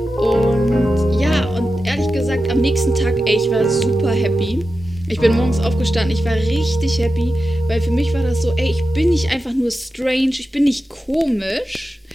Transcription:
Already playing: A#1
0.07 B4
0.18 G#4 C5
0.33 C2 G3 C#4 E4
0.71 F#3 C4 D#4
0.86 D#2
1.24 F#3 C4 D#4 F#4 A#4
1.41 F#2
1.97 F2 D#4 G#4
2.38 G4 A#4
2.55 D#2
3.16 A#2
3.59 D#3 A#3 C#4 G4
3.79 G2
4.48 F2
5.17 D#2 D#3 A#4
5.22 G3 C#4
5.29 F4

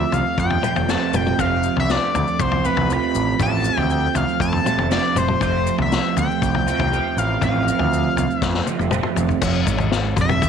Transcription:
Already playing: F2 C3 F3 A3 C4 F4 E5
0.12 C2 F5, floor tom, maracas
0.38 F2 G5, kick, maracas
0.50 floor tom
0.61 F2 C3 F3 A3 C4 F4, mid tom, maracas
0.76 F1, floor tom, maracas
0.86 F2 C3 F3 A3 C4 F4 A5, snare, maracas
1.13 F1 G5, mid tom, maracas
1.27 mid tom, maracas
1.37 F1 F2 C3 F3 A3 C4 F4 F5, kick, floor tom, maracas
1.63 maracas
1.76 C2 E5, floor tom
1.89 D5, snare, maracas
2.15 D2, floor tom, maracas
2.27 maracas
2.40 C2 C5, kick, maracas
2.51 floor tom
2.64 F2 C3 F3 A3 C4 F4 B4, maracas
2.77 C2, floor tom
2.88 F2 C3 F3 A3 C4 F4, maracas
2.92 B5
3.15 A1, maracas
3.39 A1 F2 C3 F3 A3 C4 F4 A5, kick, floor tom, maracas
3.64 maracas
3.77 D2 G5, floor tom
3.90 G5, maracas
4.15 C2 F5, floor tom, maracas
4.29 maracas
4.40 F2 A5, kick, maracas
4.53 floor tom
4.64 F2 C3 F3 A3 C4 F4, mid tom, maracas
4.78 F1, floor tom
4.89 F2 C3 F3 A3 C4 F4 D5, snare, maracas
5.15 F1 C5, mid tom, maracas
5.28 mid tom
5.39 F1 F2 C3 F3 A3 C4 F4 C5, kick, floor tom, maracas
5.67 maracas
5.78 C2 E5, floor tom
5.92 snare, maracas
6.16 D2 G5, floor tom, maracas
6.31 maracas
6.42 C2, kick, maracas
6.55 floor tom
6.67 F2 C3 F3 A3 C4 F4, maracas
6.79 C2, floor tom
6.90 F2 C3 F3 A3 C4 F4, maracas
7.17 A1 F5, maracas
7.41 A1 F2 C3 F3 A3 C4 F5, kick, floor tom, maracas
7.46 F4
7.68 maracas
7.79 D2, floor tom
7.93 maracas
8.16 C2, floor tom, maracas
8.31 maracas
8.37 E5
8.42 F2, kick, snare, maracas
8.54 snare
8.66 F2 C3 F3 A3 C4 F4, high tom, maracas
8.79 F1, high tom, maracas
8.91 F2 C3 F3 A3 C4 F4, mid tom, maracas
9.03 mid tom
9.16 F1, floor tom, maracas
9.29 floor tom, maracas
9.41 F1 F2 F3 C4 F4 A4, kick, floor tom, crash, maracas
9.67 G#1 G#2, kick, maracas
9.78 floor tom, maracas
9.92 snare, maracas
10.16 F1 F2, kick, mid tom, maracas
10.21 E5
10.29 floor tom, mid tom, maracas
10.42 D#2 D#3, kick, maracas

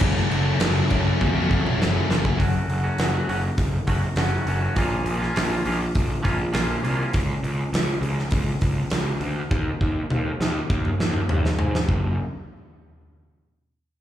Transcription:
0.00 F#1 F#2 C#3 F#3 A3 C#4, kick, crash
0.16 F#3 A3 C#4
0.31 F#1 C#3 F#3 A3 C#4, crash
0.60 F#1 F#2 C#3 F#3 A3 C#4, snare, crash
0.90 F#1 C#3 F#3 A3 C#4, kick, crash
1.06 F#3 A3 C#4
1.21 F2, kick, high tom
1.35 F#3 A3 C#4
1.50 C#3 F#3 A3 C#4, kick
1.66 F#3 A3 C#4, mid tom
1.78 F#1 F#2 C#3 F#3 A3, snare
1.82 C#4
2.09 F#1 C#3 F#3 A3 C#4, snare
2.25 F#3 A3 C#4, kick
2.39 F#1 F#2 C#3 F#3 A3 C#4 F#4, kick, open hi-hat
2.68 F#1, open hi-hat
2.84 F#3 A3 C#4 F#4
2.98 F#1 F#2 C#3 F#3 A3 C#4 F#4, snare, open hi-hat
3.14 F#3 A3 C#4 F#4
3.28 F#1 F#3 A3 C#4 F#4, open hi-hat
3.43 muted clean electric guitar stroke
3.58 F#1, kick, open hi-hat
3.87 F#1 F#3 A3 C#4 F#4, kick, open hi-hat
4.03 muted clean electric guitar stroke
4.16 F#1 F#2 C#3 F#3 A3 C#4 F#4, snare, open hi-hat
4.46 F#1 F#3 A3 C#4 F#4, open hi-hat
4.61 F#3 A3 C#4 F#4
4.76 A#1 A#2 F3 A#3 C#4 F4, kick, open hi-hat
5.04 A#1, open hi-hat
5.20 A#3 C#4 F4, snare
5.35 A#1 A#2 F3 A#3 C#4 F4, snare, open hi-hat
5.50 A#3 C#4 F4
5.65 A#1 F3 A#3 C#4 F4, open hi-hat
5.79 muted clean electric guitar stroke
5.95 A#1, kick, open hi-hat
6.23 A#1 F3 A#3 C#4 F4, kick, open hi-hat
6.38 muted clean electric guitar stroke
6.53 A#1 A#2 F3 A#3 C#4 F4, snare, open hi-hat
6.82 C2 F3 A#3 C#4 F4, open hi-hat
6.97 A#3 C#4 F4
7.13 C#2, kick, open hi-hat
7.43 C#2, open hi-hat
7.73 C#2, snare, open hi-hat
8.01 C#2, open hi-hat
8.19 snare
8.31 C#2, kick, open hi-hat
8.61 C#2, kick, open hi-hat
8.90 C#2, snare, open hi-hat
9.20 D2, open hi-hat
9.51 D#2, kick
9.81 D#2, kick
10.10 D#2, mid tom
10.40 D#2, snare
10.70 D#2, kick
10.85 mid tom
11.00 D#2, snare
11.13 mid tom
11.29 D#2, floor tom
11.45 snare
11.59 G#2, floor tom
11.75 snare
11.88 F#1, kick

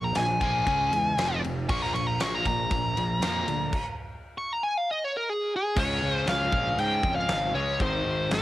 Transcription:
Already playing: A#1 A#2 F3
0.04 A#5
0.14 A#1 A#2 F3 G#5, snare, ride
0.41 A#1 A#2 F3 A#3 G#5, kick, ride
0.67 C#2 C#3 G#3 C#4, kick, ride
0.91 E2 C#3 G#3, ride
1.17 F1 F2 C3 F3, snare, ride
1.44 F1 F2 C3, ride
1.69 A#1 A#2 F3 A#3 C#6, kick, crash
1.82 A#5, snare
1.94 A#1 A#2 F3 C#6, ride
2.07 A#5
2.20 A#1 A#2 F3 A#3 C#6, snare, ride
2.35 A#5
2.45 A#1 A#2 F3 A#5, kick, ride
2.70 A#1 A#2 F3, kick, ride
2.97 A#1 A#2 F3, ride
3.20 F2 A#2 F3 A#3, snare, ride
3.47 D2 A#2 F3, ride
3.73 kick, crash
4.38 C#6
4.53 A#5
4.63 G#5
4.78 F5
4.91 D#5
5.04 C#5
5.17 A#4
5.29 G#4
5.56 G#4
5.76 C#2 C#3 G#3 C#4 C#5, kick, crash
6.02 C#2
6.13 C5
6.27 C#2 F5, snare, crash
6.52 A#1, kick
6.78 G#2 G5, crash
7.03 F2, kick
7.16 F5
7.29 G#1, snare, crash
7.54 C#2 C#3 G#3 C#4 C#5
7.80 G#1 G#2 D#3 G#3 C5, kick, crash
8.05 G#1
8.30 G#1 A#4, snare, crash

